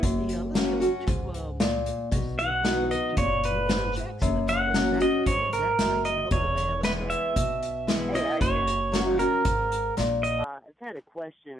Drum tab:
HH |xxxxxxxx|xxxxxxxx|xxxxxxxx|xxxxxxxx|
SD |--o---o-|--o---o-|--o---o-|--o---o-|
BD |o---o---|o---o---|o---o---|o---o---|

HH |xxxxxxxx|
SD |--o---o-|
BD |o---o---|